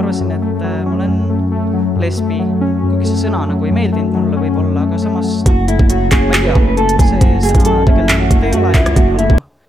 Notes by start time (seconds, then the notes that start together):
Already playing: F#2 A3 C#4
0.00 F#3
0.20 F#2
0.42 A3
0.64 F#3
0.86 C#4
1.08 F#2
1.30 A3
1.52 A3
1.74 F#3
1.96 F#2
2.18 A3
2.39 F#3
2.61 C#4
2.83 F#2
3.05 A3
3.27 A3
3.49 F#3
3.71 F#2
3.93 A3
4.14 F#3
4.37 C#4
4.58 F#2
4.80 A3
5.02 A3
5.24 F#3
5.46 F#1 F#2 F#4, kick, closed hi-hat
5.68 A3 E4, closed hi-hat
5.79 F#1, kick
5.90 F#3 F#4, closed hi-hat
6.11 F#1 C#4 G#4, kick, clap, closed hi-hat
6.34 F#2, clap, closed hi-hat
6.45 B4
6.55 F#1 A3, kick
6.67 B4
6.77 A3 A4, closed hi-hat
6.89 closed hi-hat
6.99 F#1 F#3 G#4, kick, closed hi-hat
7.21 F#1 F#2 F#4, kick, closed hi-hat
7.43 A3 G#4, closed hi-hat, open hi-hat
7.49 closed hi-hat
7.55 A1, kick, closed hi-hat
7.60 closed hi-hat
7.65 F#3 A4, closed hi-hat
7.87 F#1 C#4 E4, kick
8.09 A1 F#2, clap, closed hi-hat
8.20 F#4
8.31 F#1 A3, kick, closed hi-hat
8.42 E4
8.52 F#2 A3 F#4, closed hi-hat
8.74 C#2 F#3 E4, kick, clap, closed hi-hat
8.86 cross-stick, closed hi-hat
8.96 F#1 F#2 F#4, kick, closed hi-hat, riser
9.18 A3 E4, closed hi-hat
9.30 F#1, kick